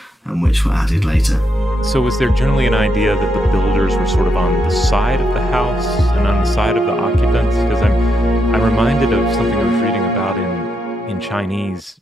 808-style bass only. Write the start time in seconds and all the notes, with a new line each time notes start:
0.45 G#1
0.92 G#2
1.03 G#1
1.15 G#1
2.30 F#1
3.45 F#1
4.14 F1
4.61 F2
4.72 F1
4.84 F1
5.65 F#1
5.99 A#1
7.15 A#1
7.84 A#1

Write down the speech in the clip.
and which were added later. So, was there generally an idea that the builders were sort of on the side of the house and on the side of the occupants? Because I'm, I'm reminded of something I was reading about in in Chinese